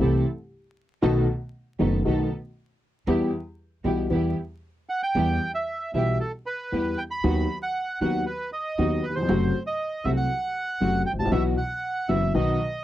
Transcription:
0.00 upright piano C2 C3 E3 A3 C4 G4, upright bass C2, string section C4 E4 A4
1.02 upright piano B1 B2 D#3 A3 B3 F#4, upright bass B1, string section B3 D#4 A4
1.79 upright bass F#1, upright piano F#1 F#2 D#3 A3 B3 F#4, string section B3 D#4 A4
2.05 upright piano B1 B2 D#3 A3 B3 F#4, upright bass B1, string section B3 D#4 A4
3.07 upright bass E2, upright piano E2 E3 G3 B3 G4, string section B3 E4 G4
3.84 upright bass B1, upright piano B1 B2 E3 G3 B3 G4, string section B3 E4 G4
4.10 upright bass E2, upright piano E2 E3 G3 B3 G4, string section B3 E4 G4
4.89 bandoneon F#5
5.03 bandoneon G5
5.15 upright bass E2, upright piano E2 E3 G3 B3 G4, string section B3 E4 G4
5.54 bandoneon E5
5.94 upright bass B1, upright piano B1 B2 E3 G3 B3 G4, string section B3 E4 G4, bandoneon E5
6.20 bandoneon A4
6.46 bandoneon B4
6.72 upright piano E2 E3 G3 B3 G4, upright bass E2, string section B3 E4 G4
6.98 bandoneon G5
7.11 bandoneon B5
7.24 upright bass D#2, upright piano D#2 D#3 F#3 B3 F#4, string section B3 D#4 F#4
7.62 bandoneon F#5
8.01 upright bass D#2, upright piano D#2 D#3 F#3 B3 F#4, string section B3 D#4 F#4, bandoneon F#5
8.26 bandoneon B4
8.53 bandoneon D#5
8.78 upright bass D#2, upright piano D#2 D#3 F#3 B3 F#4, string section B3 D#4 F#4
9.03 bandoneon B4
9.09 upright piano D#2
9.15 upright piano E2, bandoneon C5
9.23 upright piano F2
9.29 upright bass F#1, upright piano F#2 C3 F#3 A3 F#4, string section A3 C4 F#4
9.67 bandoneon D#5
10.04 upright bass C2, upright piano C2 C3 F#3 A3 F#4, string section A3 C4 F#4, bandoneon E5
10.17 bandoneon F#5
10.81 upright bass F#1, upright piano F#2 C3 F#3 A3 F#4, string section A3 C4 F#4
11.06 bandoneon G5
11.13 upright bass G#1, upright piano G#1
11.19 upright bass A1, upright piano A1, bandoneon A5
11.25 upright piano A#1, upright bass A#1
11.31 upright bass B1, upright piano B1 B2 E3 F#3 B3 F#4, string section B3 E4 F#4, bandoneon E5
11.57 bandoneon F#5
12.09 upright bass F#1, upright piano F#1 F#2 E3 F#3 B3 F#4, string section B3 E4 F#4, bandoneon E5
12.34 upright bass B1, upright piano B1 B2 D#3 F#3 B3 F#4, string section B3 D#4 F#4, bandoneon D#5

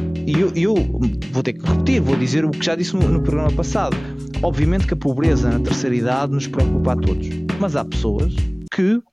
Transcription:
Already playing: fingered electric bass E2, tine electric piano E3 G#3 D4 E4 F#4 C#5
0.15 closed hi-hat
0.34 snare, closed hi-hat
0.76 fingered electric bass B1, closed hi-hat
1.04 closed hi-hat
1.22 closed hi-hat
1.63 tine electric piano E3 F#3 D4, closed hi-hat
1.68 fingered electric bass E2, tine electric piano G#3 F#4
1.93 closed hi-hat
2.09 closed hi-hat
2.13 snare
2.53 closed hi-hat
2.98 fingered electric bass B1, tine electric piano C#3 B3 C#4, kick, closed hi-hat, shaker
3.04 tine electric piano D3 G#4
3.29 shaker
3.46 kick, closed hi-hat
3.74 closed hi-hat, shaker
3.91 snare, closed hi-hat, shaker
4.20 shaker
4.34 fingered electric bass G#1, closed hi-hat, shaker
4.61 kick, closed hi-hat, shaker
4.79 kick, closed hi-hat, shaker
5.07 shaker
5.22 tine electric piano C#3 B3 C#4, closed hi-hat, shaker
5.26 fingered electric bass C#2, tine electric piano D4 F#4, kick
5.51 closed hi-hat, shaker
5.67 closed hi-hat, shaker
5.71 snare
5.98 shaker
6.12 closed hi-hat, shaker
6.43 closed hi-hat, shaker
6.57 fingered electric bass E2, tine electric piano E3 F#3 D4, kick, closed hi-hat, shaker
6.62 tine electric piano G#3 F#4
6.88 shaker
7.04 kick, closed hi-hat
7.31 closed hi-hat, shaker
7.49 snare, closed hi-hat, shaker
7.78 shaker
7.92 fingered electric bass B1, closed hi-hat, shaker
8.19 kick, closed hi-hat, shaker
8.38 kick, closed hi-hat, shaker

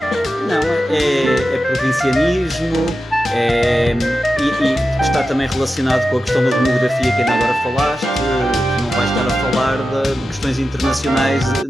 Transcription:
Already playing: upright bass F2, grand piano G3 A#3 D4 F4 A4
0.02 clarinet D5
0.11 clarinet A#4, snare
0.24 upright bass A2, clarinet G4, kick, hi-hat pedal, ride
0.48 clarinet A4, snare
0.62 upright bass G2, clarinet B4, kick, ride
0.88 clarinet D4
0.99 upright bass D#2, clarinet F4, kick, hi-hat pedal, ride
1.23 grand piano G3 B3 D4 F4 A4, clarinet A4
1.37 upright bass F2, clarinet B4, kick, ride
1.64 clarinet C5
1.75 upright bass D2, clarinet D5, kick, hi-hat pedal, ride
1.99 clarinet F5, ride
2.12 upright bass C2, clarinet D#5, kick, ride
2.50 upright bass A#1, kick, hi-hat pedal, ride
2.72 grand piano G3 C4 D4 D#4 A#4, ride
2.87 upright bass A1, kick, ride
3.12 clarinet A5
3.25 upright bass G1, clarinet G5, kick, snare, hi-hat pedal, ride
3.49 clarinet F5, kick, ride
3.62 upright bass F1, clarinet D#5, kick, ride
3.85 clarinet G4, kick
4.00 upright bass A#1, clarinet C5, kick, hi-hat pedal, ride
4.23 clarinet D#5, ride
4.37 upright bass A1, clarinet D5, kick, ride
4.51 snare
4.61 clarinet D#5, snare
4.76 upright bass C2, clarinet E5, kick, hi-hat pedal, ride
4.99 grand piano G3 C4 D4 F4 A#4, clarinet G5
5.13 upright bass A#1, kick, ride
5.26 upright bass G1
5.39 upright bass F1
5.51 upright bass F2, kick, hi-hat pedal, ride
5.76 ride
5.89 upright bass G2, clarinet D#5, kick, ride
6.14 clarinet G4
6.27 upright bass B2, clarinet B4, kick, hi-hat pedal, ride
6.51 grand piano A#3 D4 D#4 G4 C5, clarinet D5, ride
6.65 upright bass C3, clarinet D#5, kick, ride
6.89 clarinet E5
7.02 upright bass G2, clarinet F5, kick, hi-hat pedal, ride
7.27 grand piano A3 D4 D#4 G4 C5, clarinet A5, muted upright bass stroke, ride
7.40 upright bass F2, kick, ride
7.77 trombone section D#3 A3 D4, trumpet section C4 G4 A4 D5, kick, hi-hat pedal, crash, ride
8.02 trombone section G3 D4 F4, trumpet section D4 G4 C5 F5, snare, ride
8.16 upright bass A#1, kick, ride
8.38 trombone section G3 D4 G4, trumpet section F4 C5 D5 G5
8.53 upright bass F1, kick, hi-hat pedal, ride
8.78 ride
8.88 upright bass G1, trombone section G3 D4 F4, trumpet section D4 G4 C5 F5, kick, ride
9.16 snare
9.27 upright bass A#1, trombone section G3 D4 F4, trumpet section D4 G4 C5 F5, kick, hi-hat pedal, ride
9.51 trombone section G3 C4 D#4, trumpet section C4 G4 A4 D#5, snare, ride
9.66 upright bass A1
10.04 upright bass B1, kick, hi-hat pedal, ride
10.17 upright bass A1
10.29 upright bass G1
10.42 upright bass C2, kick, ride
10.80 upright bass D2, trombone section D#3 F#3 D4, trumpet section C4 F#4 G#4 D5, kick, hi-hat pedal, ride
11.03 trombone section A#3 D4 F4, trumpet section D4 G4 A#4 F5, ride
11.17 upright bass G2, kick, snare, ride
11.41 trombone section A#3 D4 G4, trumpet section F4 A#4 D5 G5, kick
11.55 upright bass F2, kick, hi-hat pedal, ride

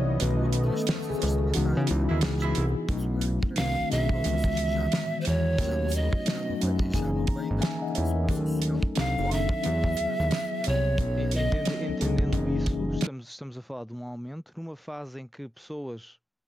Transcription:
Already playing: analog synth bass C2, tine electric piano E3 F#3 B3 D#4 C#5 D5 D#5 E5, analog synth pad E3 B3 C#4 F#4 D#5
0.19 analog synth bass B1, tine electric piano D#3 A3 C#4 B4, analog synth pad A3, closed hi-hat
0.53 closed hi-hat
0.64 tine electric piano A4
0.87 snare, closed hi-hat
1.10 analog synth bass C#2, tine electric piano G#4
1.22 analog synth bass C#2, closed hi-hat
1.53 analog synth bass C#2, analog synth pad C#3 E3, tine electric piano E3 B3 D#4 F#4, closed hi-hat
1.77 analog synth bass C#3
1.87 analog synth bass C#2, tine electric piano E4, closed hi-hat
2.08 analog synth bass D#2, horn section B2 E3 G#3 E4
2.21 analog synth bass C#2, tine electric piano G#4, snare, closed hi-hat
2.42 horn section B2 E3 G#3 E4
2.55 analog synth bass C2, closed hi-hat
2.88 analog synth bass B1, tine electric piano F#3 A3 B3 C#4 D#4, kick, closed hi-hat
2.97 tine electric piano E4
3.21 closed hi-hat
3.43 kick
3.55 tine electric piano D#3 A3 C4 D4 F#4, pan flute F5, snare, closed hi-hat
3.59 analog synth bass C2
3.79 analog synth bass B1
3.88 analog synth bass B1, tine electric piano D#3 A3 C4 D4 G#4, pan flute E5, closed hi-hat
4.09 kick
4.22 analog synth bass C#2, tine electric piano D#3 E3 G#3 B3 E4, closed hi-hat
4.31 tine electric piano F#4
4.44 kick
4.57 closed hi-hat
4.92 snare, closed hi-hat
5.21 pan flute C5, closed hi-hat
5.27 analog synth bass E2, pan flute C#5
5.58 analog synth bass D#2, tine electric piano F#3 A3 C#4 D#4 F4, kick, closed hi-hat
5.67 tine electric piano F#4
5.91 closed hi-hat
5.96 pan flute D#5
6.13 kick
6.25 tine electric piano F#3 A3 C#4 D#4 F#4, snare, closed hi-hat
6.49 analog synth bass F#2
6.60 analog synth bass F#2, tine electric piano F#3 A3 C#4 D#4 F#4, closed hi-hat
6.79 kick
6.93 analog synth bass F#1, tine electric piano E3 A#3 C#4 D#4 G#4, kick, closed hi-hat
7.27 tine electric piano A#5, kick, closed hi-hat
7.50 analog synth bass G#1
7.61 tine electric piano E5 G#5, snare, closed hi-hat
7.82 tine electric piano D#5 F#5
7.95 analog synth bass E2, tine electric piano C#5 E5, closed hi-hat
8.15 tine electric piano A#4
8.27 analog synth bass D#2, tine electric piano F#3 A3 C#4 D#4 G#4, kick, closed hi-hat
8.36 tine electric piano A4
8.62 closed hi-hat
8.83 kick
8.95 analog synth bass C2, tine electric piano F#3 C4 D4 D#4 A4, pan flute F5, snare, closed hi-hat
9.18 analog synth bass F#1
9.30 tine electric piano D#3 F#3 C4 D4 A4, pan flute E5, closed hi-hat
9.49 kick
9.63 analog synth bass E2, tine electric piano F#3 B3 E4 G4, closed hi-hat
9.71 tine electric piano G#4
9.84 kick
9.97 analog synth bass D#2, closed hi-hat
10.19 analog synth bass D#2
10.31 snare, closed hi-hat
10.64 analog synth bass C2, pan flute C#5, closed hi-hat
10.98 analog synth bass B1, tine electric piano F#3 B3 C#4 D#4 A4, kick, closed hi-hat
11.31 pan flute D#5, closed hi-hat
11.52 kick
11.65 tine electric piano F#3 B3 C#4 D#4 A4, snare, closed hi-hat
11.88 analog synth bass C#2
11.99 analog synth bass C#2, tine electric piano F#3 B3 C#4 D#4 G#4, closed hi-hat
12.18 kick
12.32 analog synth bass F#1, tine electric piano E3 G#3 C#4 D#4 G#4, kick, closed hi-hat
12.39 tine electric piano A#3
12.66 kick, closed hi-hat
13.01 snare, closed hi-hat

